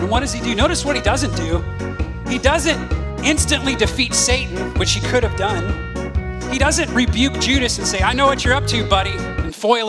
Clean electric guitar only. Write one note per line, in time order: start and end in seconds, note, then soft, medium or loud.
0.41 0.51 F#3 medium
0.41 0.52 A#3 medium
0.41 0.52 D#4 medium
0.41 0.52 F#4 loud
0.87 0.97 F#3 medium
0.87 0.98 B3 loud
0.87 0.98 D#4 medium
0.87 0.98 F#4 loud
1.32 1.43 F#3 medium
1.32 1.43 B3 medium
1.32 1.44 D#4 medium
1.32 1.44 F#4 medium
1.78 1.89 F#3 medium
1.78 1.90 A#3 medium
1.78 1.90 C#4 loud
1.78 1.90 F#4 medium
2.25 2.36 F#3 medium
2.25 2.36 A#3 medium
2.25 2.36 C#4 medium
2.25 2.37 F#4 medium
2.71 2.82 F#3 medium
2.71 2.82 B3 medium
2.71 2.83 D#4 loud
2.71 2.83 F#4 medium
3.17 3.28 F#3 medium
3.17 3.28 B3 medium
3.17 3.29 D#4 medium
3.17 3.29 F#4 medium
3.64 3.74 F#3 medium
3.64 3.74 A#3 medium
3.64 3.75 D#4 medium
3.64 3.75 F#4 medium
4.10 4.20 F#3 medium
4.10 4.21 A#3 medium
4.10 4.21 D#4 medium
4.10 4.21 F#4 medium
4.57 4.67 F#3 medium
4.57 4.67 B3 medium
4.57 4.67 D#4 medium
4.57 4.68 F#4 loud
5.02 5.13 F#3 medium
5.02 5.13 B3 medium
5.02 5.14 D#4 loud
5.02 5.14 F#4 medium
5.49 5.59 F#3 medium
5.49 5.60 A#3 medium
5.49 5.60 C#4 medium
5.49 5.60 F#4 medium
5.95 6.05 F#3 medium
5.95 6.06 A#3 medium
5.95 6.06 C#4 medium
5.95 6.06 F#4 medium
6.41 6.52 F#3 medium
6.41 6.52 B3 loud
6.41 6.52 D#4 medium
6.41 6.52 F#4 medium
6.88 6.98 F#3 medium
6.88 6.98 B3 medium
6.88 6.98 D#4 loud
6.88 6.99 F#4 medium
7.34 7.44 F#3 medium
7.34 7.44 A#3 medium
7.34 7.44 D#4 medium
7.34 7.45 F#4 medium
7.80 7.90 F#3 loud
7.80 7.91 A#3 medium
7.80 7.91 D#4 medium
7.80 7.91 F#4 loud
8.26 8.36 F#3 medium
8.26 8.36 B3 medium
8.26 8.37 D#4 medium
8.26 8.37 F#4 medium
8.71 8.82 F#3 medium
8.71 8.83 B3 medium
8.71 8.83 D#4 medium
8.71 8.83 F#4 medium
9.18 9.29 F#3 medium
9.18 9.29 A#3 medium
9.18 9.29 C#4 medium
9.18 9.29 F#4 medium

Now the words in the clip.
And what does he do? Notice what he doesn't do. He doesn't instantly defeat Satan, which he could have done. He doesn't rebuke Judas and say, I know what you're up to, buddy, and foil